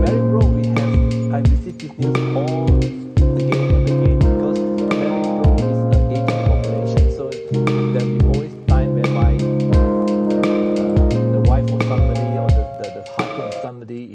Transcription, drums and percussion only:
0.06 closed hi-hat
0.41 kick, closed hi-hat
0.64 closed hi-hat
0.77 cross-stick, closed hi-hat
0.94 kick
1.11 closed hi-hat
1.45 kick, closed hi-hat
1.80 closed hi-hat
2.02 closed hi-hat
2.15 cross-stick, closed hi-hat
2.48 closed hi-hat
2.67 kick, closed hi-hat
2.82 closed hi-hat
3.17 kick, closed hi-hat
3.39 closed hi-hat
3.52 cross-stick, closed hi-hat
3.70 kick
3.87 closed hi-hat
4.06 kick
4.21 kick, closed hi-hat
4.56 closed hi-hat
4.78 closed hi-hat
4.91 cross-stick, closed hi-hat
5.24 closed hi-hat
5.44 kick, closed hi-hat
5.58 closed hi-hat
5.93 kick, closed hi-hat
6.15 closed hi-hat
6.28 cross-stick, closed hi-hat
6.46 kick
6.64 closed hi-hat
6.97 kick, closed hi-hat
7.32 closed hi-hat
7.54 closed hi-hat
7.67 cross-stick, closed hi-hat
8.00 closed hi-hat
8.20 kick, closed hi-hat
8.34 closed hi-hat
8.68 kick, closed hi-hat
9.04 cross-stick, closed hi-hat
9.22 kick
9.39 closed hi-hat
9.60 closed hi-hat
9.73 kick, closed hi-hat
10.08 closed hi-hat
10.30 closed hi-hat
10.43 cross-stick, closed hi-hat
10.76 closed hi-hat
10.97 kick, closed hi-hat
11.11 closed hi-hat
11.45 kick, closed hi-hat
11.68 closed hi-hat
11.80 cross-stick, closed hi-hat
11.98 kick
12.15 closed hi-hat
12.49 kick, closed hi-hat
12.84 closed hi-hat
13.06 closed hi-hat
13.19 cross-stick, closed hi-hat
13.52 closed hi-hat

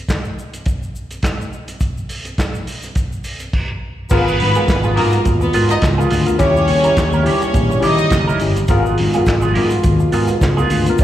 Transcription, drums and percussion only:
0.09 kick, snare, clap, closed hi-hat, shaker
0.24 shaker
0.39 shaker
0.53 closed hi-hat, shaker
0.66 kick, closed hi-hat, shaker
0.83 shaker
0.95 shaker
1.11 closed hi-hat, shaker
1.23 kick, snare, clap, closed hi-hat, shaker
1.41 shaker
1.53 shaker
1.68 closed hi-hat, shaker
1.80 kick, closed hi-hat, shaker
1.97 shaker
2.09 open hi-hat, shaker
2.25 closed hi-hat, shaker
2.38 kick, snare, clap, closed hi-hat, shaker
2.55 shaker
2.67 open hi-hat, shaker
2.83 closed hi-hat, shaker
2.95 kick, closed hi-hat, shaker
3.12 shaker
3.24 open hi-hat, shaker
3.39 closed hi-hat, shaker
3.53 kick, crash
4.10 kick, crash, shaker
4.28 shaker
4.40 open hi-hat
4.55 closed hi-hat, shaker
4.68 kick, snare, clap, closed hi-hat, shaker
4.83 shaker
4.97 open hi-hat
5.12 closed hi-hat, shaker
5.25 kick, closed hi-hat, shaker
5.41 shaker
5.53 open hi-hat, shaker
5.69 closed hi-hat, shaker
5.82 kick, snare, clap, closed hi-hat, shaker
6.01 shaker
6.10 open hi-hat, shaker
6.26 closed hi-hat, shaker
6.39 kick, closed hi-hat, shaker
6.56 shaker
6.68 open hi-hat
6.84 closed hi-hat, shaker
6.97 kick, snare, clap, closed hi-hat, shaker
7.13 shaker
7.26 open hi-hat
7.42 closed hi-hat, shaker
7.54 kick, closed hi-hat, shaker
7.71 shaker
7.82 open hi-hat, shaker
7.98 closed hi-hat, shaker
8.10 kick, snare, clap, closed hi-hat, shaker
8.29 shaker
8.39 open hi-hat, shaker
8.56 closed hi-hat, shaker
8.68 kick, closed hi-hat, shaker
8.86 shaker
8.98 open hi-hat
9.13 closed hi-hat, shaker
9.26 kick, snare, clap, closed hi-hat, shaker
9.42 shaker
9.55 open hi-hat
9.70 closed hi-hat, shaker
9.83 kick, closed hi-hat, shaker
10.00 shaker
10.12 open hi-hat, shaker
10.27 closed hi-hat, shaker
10.41 kick, snare, clap, closed hi-hat, shaker
10.58 shaker
10.70 open hi-hat, shaker
10.86 closed hi-hat, shaker
10.98 kick, closed hi-hat, shaker

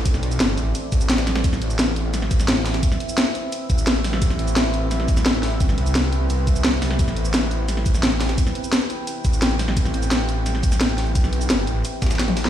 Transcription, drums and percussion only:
0.06 kick, closed hi-hat, shaker
0.14 snare, shaker
0.23 closed hi-hat
0.32 closed hi-hat, shaker
0.40 snare, closed hi-hat, shaker
0.49 closed hi-hat
0.58 closed hi-hat, shaker
0.75 closed hi-hat, shaker
0.92 kick, closed hi-hat, shaker
1.01 closed hi-hat, shaker
1.10 snare, closed hi-hat, shaker
1.18 snare, closed hi-hat
1.27 snare, closed hi-hat, shaker
1.36 snare, closed hi-hat
1.44 kick, closed hi-hat, shaker
1.53 snare, shaker
1.62 closed hi-hat
1.70 closed hi-hat, shaker
1.79 snare, closed hi-hat, shaker
1.96 closed hi-hat
2.14 snare, closed hi-hat, shaker
2.22 snare
2.31 kick, closed hi-hat, shaker
2.40 snare, shaker
2.48 snare, closed hi-hat
2.57 closed hi-hat
2.66 snare, closed hi-hat, open hi-hat
2.74 snare, closed hi-hat
2.83 kick, closed hi-hat, shaker
2.92 snare, shaker
3.00 closed hi-hat
3.09 closed hi-hat, shaker
3.18 snare, closed hi-hat, shaker
3.26 closed hi-hat
3.35 closed hi-hat
3.52 closed hi-hat, shaker
3.70 kick, closed hi-hat, shaker
3.78 closed hi-hat, shaker
3.87 snare, closed hi-hat
3.96 closed hi-hat
4.04 snare, closed hi-hat, open hi-hat, shaker
4.13 snare
4.22 kick, closed hi-hat, shaker
4.30 snare, shaker
4.39 closed hi-hat
4.48 closed hi-hat, shaker
4.56 snare, closed hi-hat, shaker
4.74 closed hi-hat
4.91 snare, closed hi-hat, shaker
5.00 snare
5.08 kick, closed hi-hat, shaker
5.17 snare, shaker
5.26 snare, closed hi-hat
5.34 closed hi-hat
5.43 snare, closed hi-hat, open hi-hat
5.52 closed hi-hat
5.60 kick, closed hi-hat, shaker
5.69 snare, shaker
5.78 closed hi-hat
5.86 closed hi-hat, shaker
5.95 snare, closed hi-hat, shaker
6.04 closed hi-hat
6.13 closed hi-hat
6.30 closed hi-hat, shaker
6.47 kick, closed hi-hat, shaker
6.56 closed hi-hat, shaker
6.65 snare, closed hi-hat
6.73 closed hi-hat
6.82 snare, closed hi-hat, open hi-hat, shaker
6.91 snare
6.99 kick, closed hi-hat, shaker
7.08 snare, shaker
7.17 closed hi-hat
7.25 closed hi-hat, shaker
7.34 snare, closed hi-hat, shaker
7.51 closed hi-hat
7.68 snare, closed hi-hat, shaker
7.77 snare
7.86 kick, closed hi-hat, shaker
7.95 snare, shaker
8.03 snare, closed hi-hat
8.12 closed hi-hat
8.20 snare, closed hi-hat, open hi-hat
8.29 snare, closed hi-hat
8.38 kick, closed hi-hat, shaker
8.47 snare, shaker
8.55 closed hi-hat
8.64 closed hi-hat, shaker
8.73 snare, closed hi-hat, shaker
8.81 closed hi-hat
8.90 closed hi-hat
9.07 closed hi-hat, shaker
9.25 kick, closed hi-hat, shaker
9.33 closed hi-hat, shaker
9.42 snare, closed hi-hat
9.51 closed hi-hat
9.59 snare, closed hi-hat, open hi-hat, shaker
9.68 snare
9.77 kick, closed hi-hat, shaker
9.85 snare, shaker
9.94 closed hi-hat
10.03 closed hi-hat, shaker
10.11 snare, closed hi-hat, shaker
10.29 closed hi-hat
10.46 snare, closed hi-hat, shaker
10.55 snare
10.63 kick, closed hi-hat, shaker
10.72 snare, shaker
10.81 snare, closed hi-hat
10.89 closed hi-hat
10.98 snare, closed hi-hat, open hi-hat
11.07 closed hi-hat
11.15 kick, closed hi-hat, shaker
11.24 snare, shaker
11.33 closed hi-hat
11.41 closed hi-hat, shaker
11.50 snare, closed hi-hat, shaker
11.59 closed hi-hat
11.67 closed hi-hat, shaker
11.85 closed hi-hat, shaker
12.02 kick, snare, closed hi-hat, shaker
12.06 snare, closed hi-hat
12.11 snare, closed hi-hat, shaker
12.15 snare, closed hi-hat
12.19 snare, closed hi-hat, shaker
12.28 closed hi-hat, high tom
12.37 snare, closed hi-hat, open hi-hat, shaker
12.45 snare

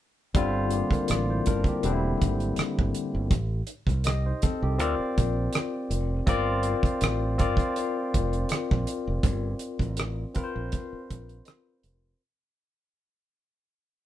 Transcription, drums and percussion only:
0.35 kick, closed hi-hat
0.70 closed hi-hat
0.91 kick, closed hi-hat
1.08 cross-stick, closed hi-hat
1.46 kick, closed hi-hat
1.64 kick, closed hi-hat
1.83 closed hi-hat
2.22 kick, closed hi-hat
2.40 closed hi-hat
2.56 cross-stick, closed hi-hat
2.79 kick
2.95 closed hi-hat
3.31 kick, closed hi-hat
3.67 closed hi-hat
3.87 kick, closed hi-hat
4.04 cross-stick, closed hi-hat
4.42 kick, closed hi-hat
4.80 closed hi-hat
5.18 kick, closed hi-hat
5.53 cross-stick, closed hi-hat
5.91 closed hi-hat
6.27 kick, closed hi-hat
6.63 closed hi-hat
6.83 kick, closed hi-hat
7.01 cross-stick, closed hi-hat
7.39 kick, closed hi-hat
7.57 kick, closed hi-hat
7.76 closed hi-hat
8.14 kick, closed hi-hat
8.33 closed hi-hat
8.49 cross-stick, closed hi-hat
8.71 kick
8.87 closed hi-hat
9.23 kick, closed hi-hat
9.59 closed hi-hat
9.79 kick, closed hi-hat
9.97 cross-stick, closed hi-hat
10.35 kick, closed hi-hat
10.72 kick, closed hi-hat
11.11 kick, closed hi-hat
11.29 closed hi-hat
11.45 cross-stick, closed hi-hat
11.83 closed hi-hat

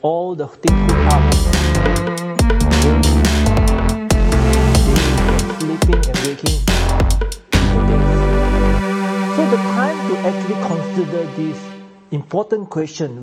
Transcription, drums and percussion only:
0.68 kick, closed hi-hat
0.89 closed hi-hat
1.10 closed hi-hat
1.32 kick, open hi-hat
1.53 snare, closed hi-hat
1.75 closed hi-hat
1.86 cross-stick
1.96 closed hi-hat
2.07 cross-stick
2.18 closed hi-hat
2.39 kick, closed hi-hat
2.50 cross-stick
2.60 closed hi-hat
2.71 snare
2.82 closed hi-hat
3.03 open hi-hat
3.25 snare, closed hi-hat
3.46 closed hi-hat
3.57 kick
3.68 closed hi-hat
3.78 cross-stick
3.89 closed hi-hat
4.10 kick, closed hi-hat
4.32 closed hi-hat
4.53 closed hi-hat
4.75 kick, open hi-hat
4.96 snare, closed hi-hat
5.18 closed hi-hat
5.28 cross-stick
5.39 closed hi-hat
5.50 cross-stick
5.60 closed hi-hat
5.82 kick, closed hi-hat
5.93 cross-stick
6.03 closed hi-hat
6.14 snare
6.25 closed hi-hat
6.46 kick, open hi-hat
6.68 snare, closed hi-hat
6.89 closed hi-hat
7.00 kick
7.10 closed hi-hat
7.21 cross-stick
7.32 closed hi-hat
7.53 snare, clap, floor tom

